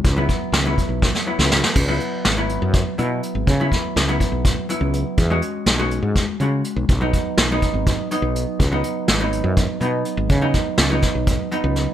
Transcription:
<<
  \new Staff \with { instrumentName = "Hollow-body jazz guitar" } { \time 7/8 \key cis \minor \tempo 4 = 123 r16 <fis b e'>4 <fis b e'>4~ <fis b e'>16 <fis b e'>4 | r16 <fis b e'>4 <fis b e'>4~ <fis b e'>16 <fis b e'>4~ | <fis b e'>16 <fis b e'>4 <fis b e'>4~ <fis b e'>16 <fis b e'>4 | r16 <gis cis' fis'>4 <gis cis' fis'>4~ <gis cis' fis'>16 <gis cis' fis'>4 |
r16 <fis b dis'>4 <fis b dis'>4~ <fis b dis'>16 <fis b dis'>4 | r16 <fis b dis'>4 <fis b dis'>4~ <fis b dis'>16 <fis b dis'>4~ | <fis b dis'>16 <fis b dis'>4 <fis b dis'>4~ <fis b dis'>16 <fis b dis'>4 | }
  \new Staff \with { instrumentName = "Fretless electric bass" } { \clef bass \time 7/8 \key cis \minor cis,8 r8 cis,8 r16 b,,8 r8 cis,8 r16 | cis,8 r8 gis,,8. fis,8 r16 b,8 r16 gis,,16 | cis8 r8 cis,8 r16 b,,8 r8 cis,8 r16 | e,8 r8 b,,8. gis,8 r16 cis8 r16 b,,16 |
b,,8 r8 b,,8 r16 gis,,8 r8 b,,8 r16 | cis,8 r8 gis,,8. fis,8 r16 b,8 r16 gis,,16 | cis8 r8 cis,8 r16 b,,8 r8 cis,8 r16 | }
  \new DrumStaff \with { instrumentName = "Drums" } \drummode { \time 7/8 <hh bd>8 <hh bd>8 <hh sn>8 <hh bd>8 <bd sn>16 sn8 sn16 sn16 sn16 | <cymc bd>8 hh8 <hh sn>8 hh8 <hh bd sn>8 hh8 hh8 | <hh bd>8 <hh bd sn>8 <hh sn>8 <hh bd>8 <hh bd>8 hh8 hh8 | <hh bd>8 hh8 <hh sn>8 hh8 <hh bd sn>8 hh8 hh8 |
<hh bd>8 <hh bd>8 <hh sn>8 <hh bd>8 <hh bd>8 hh8 hh8 | <hh bd>8 hh8 <hh sn>8 hh8 <hh bd>8 hh8 hh8 | <hh bd>8 <hh bd sn>8 <hh sn>8 <hh bd sn>8 <hh bd>8 hh8 <hh sn>8 | }
>>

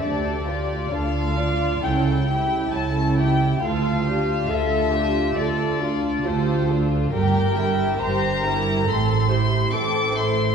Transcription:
<<
  \new Staff \with { instrumentName = "Violin section" } { \time 4/4 \key d \minor \tempo 4 = 68 d''4 f''4 g''4 a''8 g''8 | f''4 e''4 d''4 c''8 r8 | g''4 bes''4 c'''4 d'''8 c'''8 | }
  \new Staff \with { instrumentName = "Viola section" } { \time 4/4 \key d \minor g'4 f'4 e'8 e'4. | f'8 g'8 a'8 g'8 a'8 f'8 g'8 a'8 | bes'4 c''8 bes'8 a'8 g'8 a'4 | }
  \new Staff \with { instrumentName = "Violin section" } { \time 4/4 \key d \minor <d' a'>8 <f' d''>8 <d' a'>8 <f' d''>8 <cis' a'>8 <e' g'>8 <cis' a'>8 <e' g'>8 | <f' a'>8 <d' f'>8 <f' a'>8 <d' f'>8 <f' a'>8 <d' f'>8 <f' a'>8 <d' f'>8 | <g' bes'>8 <e' g'>8 <g' bes'>8 <e' g'>8 <c' a'>8 <e' c''>8 <c' a'>8 <e' c''>8 | }
  \new Staff \with { instrumentName = "Cello section" } { \clef bass \time 4/4 \key d \minor d,4 d,4 cis,4 cis,4 | d,4 d,4 d,4 d,4 | g,4 g,4 a,4 a,4 | }
  \new Staff \with { instrumentName = "Double bass section" } { \clef bass \time 4/4 \key d \minor d,4 d,4 cis,4 cis,4 | d,4 d,4 d,4 d,4 | g,,4 g,,4 a,,4 a,,4 | }
>>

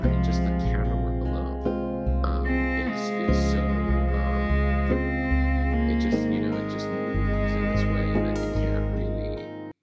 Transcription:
<<
  \new Staff \with { instrumentName = "French horn section" } { \time 4/4 \key aes \major \tempo 4 = 74 << { f''1~ | f''2.~ f''8 ees''8~ | ees''1 | } \\ { <c' f' aes'>1 | <f' c''>2.~ <f' c''>8 <c' bes'>8~ | <c' bes'>1 | } >> }
  \new Staff \with { instrumentName = "Felt piano" } { \time 4/4 \key aes \major <aes c' f' c''>2 <aes c' f' c''>2 | <aes des' f' c''>2 <des aes f' c''>4. <aes c' ees' bes'>8~ | <aes c' ees' bes'>4. r8 <aes c' ees' f'>2 | }
  \new Staff \with { instrumentName = "Felt piano" } { \clef bass \time 4/4 \key aes \major c4. r2 r8 | f4. r2 <aes, ees>8~ | <aes, ees>4 r2. | }
  \new Staff \with { instrumentName = "Steel-string acoustic guitar" } { \time 4/4 \key aes \major <c f'>8 aes8 c'8 aes8 f'8 c'8 aes8 c'8 | f'8 aes8 c'8 aes8 f'8 c'8 aes8 aes8 | <aes bes'>8 c'8 ees'8 c'8 aes'16 bes'16 ees'8 c'8 ees'8 | }
  \new Staff \with { instrumentName = "Cello" } { \clef bass \time 4/4 \key aes \major f4 r2 c'8 aes8~ | aes4 aes4 c'4 bes4 | aes2. r4 | }
  \new Staff \with { instrumentName = "Fingered electric bass" } { \clef bass \time 4/4 \key aes \major c,8. bes,,8. c,4 c,4 r8 | des,8. c,8. des,4 des,4 aes,,8~ | aes,,8 r16 g,,8. aes,,4 aes,,4 r8 | }
>>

